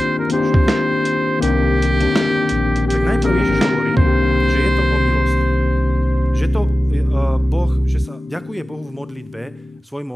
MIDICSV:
0, 0, Header, 1, 5, 480
1, 0, Start_track
1, 0, Key_signature, -3, "minor"
1, 0, Tempo, 731707
1, 923, Time_signature, 4, 2, 24, 8
1, 6632, End_track
2, 0, Start_track
2, 0, Title_t, "Muted trumpet"
2, 0, Program_c, 0, 59
2, 0, Note_on_c, 0, 72, 92
2, 105, Note_off_c, 0, 72, 0
2, 126, Note_on_c, 0, 70, 68
2, 212, Note_on_c, 0, 72, 86
2, 222, Note_off_c, 0, 70, 0
2, 901, Note_off_c, 0, 72, 0
2, 930, Note_on_c, 0, 67, 118
2, 1860, Note_off_c, 0, 67, 0
2, 1890, Note_on_c, 0, 67, 75
2, 2103, Note_off_c, 0, 67, 0
2, 2130, Note_on_c, 0, 70, 83
2, 2580, Note_off_c, 0, 70, 0
2, 2605, Note_on_c, 0, 72, 101
2, 4258, Note_off_c, 0, 72, 0
2, 6632, End_track
3, 0, Start_track
3, 0, Title_t, "Tine electric piano"
3, 0, Program_c, 1, 4
3, 0, Control_c, 1, 64, 127
3, 0, Note_on_c, 1, 51, 68
3, 0, Note_on_c, 1, 58, 65
3, 0, Note_on_c, 1, 60, 60
3, 0, Note_on_c, 1, 62, 63
3, 0, Note_on_c, 1, 65, 78
3, 0, Note_on_c, 1, 67, 96
3, 192, Note_off_c, 1, 51, 0
3, 192, Note_on_c, 1, 51, 71
3, 200, Note_off_c, 1, 58, 0
3, 200, Note_on_c, 1, 58, 63
3, 208, Note_off_c, 1, 60, 0
3, 208, Note_on_c, 1, 60, 64
3, 216, Note_off_c, 1, 62, 0
3, 216, Note_on_c, 1, 62, 67
3, 220, Note_off_c, 1, 67, 0
3, 220, Note_on_c, 1, 67, 85
3, 744, Note_off_c, 1, 51, 0
3, 747, Note_off_c, 1, 58, 0
3, 751, Note_off_c, 1, 60, 0
3, 755, Note_off_c, 1, 62, 0
3, 757, Note_off_c, 1, 67, 0
3, 912, Note_on_c, 1, 51, 75
3, 919, Note_on_c, 1, 58, 68
3, 928, Note_on_c, 1, 60, 66
3, 934, Note_on_c, 1, 62, 66
3, 940, Note_on_c, 1, 70, 82
3, 1190, Note_off_c, 1, 51, 0
3, 1194, Note_off_c, 1, 58, 0
3, 1198, Note_off_c, 1, 60, 0
3, 1201, Note_off_c, 1, 62, 0
3, 1205, Note_off_c, 1, 70, 0
3, 1304, Note_on_c, 1, 50, 58
3, 1310, Note_on_c, 1, 58, 59
3, 1317, Note_on_c, 1, 60, 58
3, 1324, Note_on_c, 1, 62, 66
3, 1332, Note_on_c, 1, 67, 75
3, 1341, Note_off_c, 1, 50, 0
3, 1347, Note_on_c, 1, 51, 68
3, 1905, Note_off_c, 1, 58, 0
3, 1908, Note_off_c, 1, 60, 0
3, 1912, Note_off_c, 1, 62, 0
3, 1916, Note_off_c, 1, 67, 0
3, 1923, Note_off_c, 1, 51, 0
3, 2107, Note_on_c, 1, 50, 57
3, 2113, Note_on_c, 1, 58, 64
3, 2120, Note_on_c, 1, 60, 63
3, 2127, Note_on_c, 1, 62, 67
3, 2135, Note_on_c, 1, 67, 79
3, 2150, Note_on_c, 1, 51, 71
3, 2170, Note_off_c, 1, 50, 0
3, 2542, Note_off_c, 1, 51, 0
3, 2550, Note_on_c, 1, 51, 78
3, 2570, Note_off_c, 1, 58, 0
3, 2578, Note_on_c, 1, 58, 73
3, 2597, Note_off_c, 1, 60, 0
3, 2604, Note_on_c, 1, 60, 71
3, 2605, Note_off_c, 1, 62, 0
3, 2609, Note_off_c, 1, 67, 0
3, 2612, Control_c, 1, 64, 0
3, 2614, Note_off_c, 1, 65, 0
3, 2632, Note_on_c, 1, 62, 71
3, 2661, Note_on_c, 1, 67, 85
3, 2699, Control_c, 1, 64, 127
3, 2852, Control_c, 1, 64, 0
3, 2949, Control_c, 1, 64, 127
3, 5407, Note_off_c, 1, 51, 0
3, 5435, Note_off_c, 1, 58, 0
3, 5462, Note_off_c, 1, 60, 0
3, 5490, Note_off_c, 1, 62, 0
3, 5519, Note_off_c, 1, 67, 0
3, 6410, Control_c, 1, 64, 0
3, 6632, End_track
4, 0, Start_track
4, 0, Title_t, "Sub bass"
4, 0, Program_c, 2, 38
4, 931, Note_on_c, 2, 36, 100
4, 1359, Note_off_c, 2, 36, 0
4, 1647, Note_on_c, 2, 34, 86
4, 2253, Note_off_c, 2, 34, 0
4, 2281, Note_on_c, 2, 32, 93
4, 2357, Note_off_c, 2, 32, 0
4, 2608, Note_on_c, 2, 36, 92
4, 5264, Note_off_c, 2, 36, 0
4, 6632, End_track
5, 0, Start_track
5, 0, Title_t, "Drums"
5, 195, Note_on_c, 9, 42, 60
5, 261, Note_off_c, 9, 42, 0
5, 355, Note_on_c, 9, 36, 98
5, 421, Note_off_c, 9, 36, 0
5, 447, Note_on_c, 9, 38, 104
5, 455, Note_on_c, 9, 42, 77
5, 513, Note_off_c, 9, 38, 0
5, 521, Note_off_c, 9, 42, 0
5, 691, Note_on_c, 9, 42, 57
5, 757, Note_off_c, 9, 42, 0
5, 934, Note_on_c, 9, 42, 84
5, 1000, Note_off_c, 9, 42, 0
5, 1197, Note_on_c, 9, 42, 66
5, 1262, Note_off_c, 9, 42, 0
5, 1315, Note_on_c, 9, 42, 32
5, 1381, Note_off_c, 9, 42, 0
5, 1415, Note_on_c, 9, 38, 103
5, 1425, Note_on_c, 9, 42, 79
5, 1480, Note_off_c, 9, 38, 0
5, 1491, Note_off_c, 9, 42, 0
5, 1634, Note_on_c, 9, 42, 60
5, 1700, Note_off_c, 9, 42, 0
5, 1809, Note_on_c, 9, 42, 34
5, 1875, Note_off_c, 9, 42, 0
5, 1904, Note_on_c, 9, 42, 65
5, 1970, Note_off_c, 9, 42, 0
5, 2113, Note_on_c, 9, 42, 63
5, 2178, Note_off_c, 9, 42, 0
5, 2369, Note_on_c, 9, 38, 109
5, 2377, Note_on_c, 9, 42, 77
5, 2435, Note_off_c, 9, 38, 0
5, 2443, Note_off_c, 9, 42, 0
5, 2603, Note_on_c, 9, 36, 95
5, 2668, Note_off_c, 9, 36, 0
5, 6632, End_track
0, 0, End_of_file